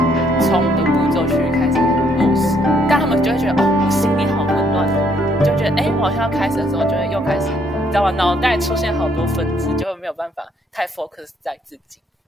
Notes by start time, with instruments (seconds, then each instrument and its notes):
Already playing: double bass E1, felt piano E2 D5 C6, cello E4
0.18 marimba C5
0.39 felt piano G3, marimba C5
0.63 marimba C5
0.86 marimba C4, felt piano D4, cello D4
1.08 marimba E4
1.30 cello C4, marimba E4, felt piano D5
1.54 marimba C4
1.75 felt piano E2 A5, marimba E4
1.98 marimba G4
2.20 felt piano G3, marimba C4
2.43 marimba C5
2.64 felt piano D4 G5, cello E4
2.89 marimba C4
3.11 cello C4, marimba G4, felt piano D5
3.57 double bass G1, felt piano G2 A5, cello D4, marimba G4
3.82 marimba G5
4.03 felt piano A#3, marimba G5
4.28 marimba G5
4.48 felt piano D4 G5, cello E4, marimba G4
4.73 marimba A#4
4.94 marimba A#4, felt piano D5
5.18 marimba G4
5.40 felt piano D3 D5, cello D4, marimba A#4
5.64 marimba D5
5.86 felt piano A#3, marimba G4
6.09 marimba G5
6.32 cello C4, felt piano D4
6.55 marimba G4
6.79 cello A#3, marimba D5, felt piano D5 E5
7.26 felt piano D2 D5, double bass D2, marimba D4, cello F4
7.50 marimba D5
7.73 felt piano A3, marimba D5
7.97 marimba D5
8.21 marimba D4, felt piano F4
8.46 marimba F4
8.70 marimba F4, felt piano E5
8.94 marimba D4
9.17 felt piano A2, marimba F4
9.40 marimba A4
9.63 felt piano A3, marimba D4